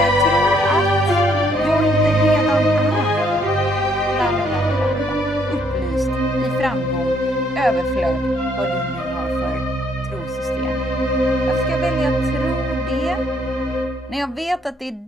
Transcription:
Already playing: G1 B4 D5 G5 B5
0.18 D5 G5
0.27 C5
0.35 B4
0.44 G#4
0.54 B4
0.62 G1 G4 G5
1.08 F4 D5 F5 G5
1.32 D4 D5
1.54 G#1 D#4 C5 D#5
2.01 C5 D#5
2.47 G#1
2.94 G#4 C5 D#5 G#5
3.19 F4 F5
3.43 G1 G4 C5 D#5 G5
3.94 C5 D#5
4.19 F4 F5
4.45 G1 D#4 B4 D5 D#5
4.71 C4 C5
4.98 D4 B4 D5
5.53 C2 C4 C5
6.09 C5 D#5
6.66 C2 C5
7.81 C2
8.38 F5
8.98 C2 D#5
10.19 C2 C4 C5 D#5

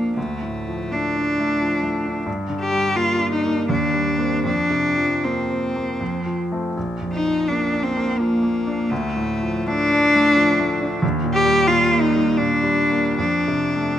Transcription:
Already playing: A#1 F2 F3 A#3 D4
0.16 D2 A3
0.42 A2
0.68 F3
0.92 A3 D4
1.16 D4
1.40 A3
1.61 F3
1.83 A3
2.05 D4
2.26 G2
2.49 D3
2.60 G4
2.72 G3
2.95 A#3 F4
3.19 D4
3.32 D#4
3.45 A#3
3.69 D#2 D4
3.93 G3
4.18 A#3 C4
4.44 F2 D4
4.70 C3
4.97 F3
5.24 A#3 C4
5.50 C4
5.76 A#3
6.01 F2
6.26 F3
6.52 A3 C4
6.77 A#1
7.01 F2
7.12 D#4
7.26 F3
7.48 A#3 D4
7.73 D4
7.83 C4
7.97 A#3
8.19 F3 A#3
8.43 A#3
8.67 D4
8.90 D2 A3
9.16 A2
9.43 F3
9.66 A3 D4
9.92 D4
10.15 A3
10.36 F3
10.60 A3
10.81 D4
11.02 D#2
11.23 A#2
11.34 G4
11.45 G3
11.67 A#2 F4
11.91 A#3
12.01 D#4
12.14 G3
12.37 A#2 D4
12.63 G3
12.91 A#3
13.17 F2 D4
13.48 C3
13.76 A3

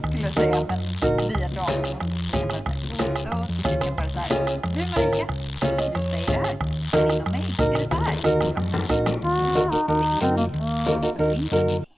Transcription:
0.04 D#2, bombo low, bombo rim, high conga, long guiro
0.20 high conga
0.36 D#2 D#4 F#4 A#4, bombo rim, high conga, short guiro
0.53 bombo rim, short guiro
0.69 F#2, bombo rim, high conga, long guiro
1.02 A#1 D#4 F#4 A#4, bombo low, bombo rim, high conga, short guiro
1.18 bombo rim, short guiro
1.35 C#2, bombo low, bombo rim, high conga, long guiro
1.52 high conga
1.68 C#2 C#4 F4 G#4, bombo rim, high conga, short guiro
1.84 bombo rim, short guiro
2.00 F2, bombo rim, high conga, long guiro
2.33 G#1 C#4 F4 G#4, bombo low, bombo rim, high conga, short guiro
2.50 bombo rim, short guiro
2.66 C#2, bombo low, bombo rim, high conga, long guiro
2.83 high conga
2.99 C#2 C#4 F4 G#4, bombo rim, high conga, short guiro
3.16 bombo rim, short guiro
3.32 F2, bombo rim, high conga, long guiro
3.49 F2
3.64 D#2 C#4 F4 G#4, bombo low, bombo rim, high conga, short guiro
3.81 C#2 C5, bombo rim, short guiro
3.98 C#2, bombo low, bombo rim, high conga, long guiro
4.15 high conga
4.30 C#2 C#4 F4 G#4, bombo rim, high conga, short guiro
4.47 bombo rim, short guiro
4.63 F2, bombo rim, high conga, long guiro
4.96 G#1 C#4 F4 A#4, bombo low, bombo rim, high conga, short guiro
5.13 bombo rim, short guiro
5.29 C#2, bombo low, bombo rim, high conga, long guiro
5.62 C#2 C#4 F4 G#4, bombo rim, high conga, short guiro
5.78 D#5, bombo rim, short guiro
5.95 F2 C#5, bombo rim, high conga, long guiro
6.27 G#1 C#4 F4 G#4, bombo low, bombo rim, high conga, short guiro
6.44 bombo rim, short guiro
6.61 D#2, bombo low, bombo rim, high conga, long guiro
6.93 D#2 D#4 F#4 A#4, bombo rim, high conga, short guiro
7.09 bombo rim, short guiro
7.26 F#2, bombo rim, high conga, long guiro
7.58 A#1 D#4 F#4 A#4, bombo low, bombo rim, high conga, short guiro
7.75 bombo rim, high conga, short guiro
7.91 D#2, bombo low, bombo rim, high conga, long guiro
8.08 high conga
8.24 D#2 D#4 F#4 A#4, bombo rim, high conga, short guiro
8.41 bombo rim, low conga, short guiro
8.57 F#2, bombo rim, low conga, long guiro
8.74 low conga
8.89 A#1 D#4 F#4 A#4, bombo low, bombo rim, short guiro
9.06 bombo rim, low conga, short guiro
9.22 D#2 F#4, high conga, long guiro
9.39 high conga
9.55 D#4 F#4 A#4, high conga, short guiro
9.71 D#4 F#4 A#4, short guiro
9.88 D#2 D#4 F#4 A#4, high conga, long guiro
10.21 F#2 C4 D#4 F#4 A#4, high conga, short guiro
10.37 A#3, high conga, short guiro
10.53 D#2 A#3, high conga, long guiro
10.86 D#4 F#4 A#4, high conga, short guiro
11.02 D#4 F#4 A#4, short guiro
11.19 D#2 D#4 F#4 A#4, high conga, long guiro
11.52 F#2 D#4 F#4 A#4, high conga, short guiro
11.68 high conga, short guiro

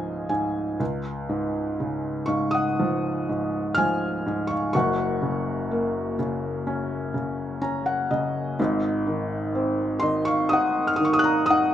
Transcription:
Already playing: C#2 G#2 F3 C#5 D#5 F5 G#5
0.29 G#2 G#5
0.80 C#2
1.29 G#2
1.80 C#3
2.26 G#2 F5 C#6
2.51 F#5 D#6
2.79 F3
3.29 G#2
3.75 F3 G#5 F6
4.26 G#2
4.47 F5 C#6
4.73 F#1 F#2 F#5 C#6
5.22 C#3
5.71 A#3
6.19 C#3
6.67 C#4
7.14 C#3
7.62 C#4 A#5
7.86 F#5
8.11 C#3 D#5
8.59 G#1 G#2
9.07 D#3
9.55 C4
10.00 D#3 D#5 C6
10.25 F5 C#6
10.49 D#4 D#6
10.53 F#5
10.87 F6
10.96 D#3 D#6
11.05 C#6
11.13 D#6
11.19 F#6
11.24 A#5
11.46 D#4 D#6
11.50 F#5

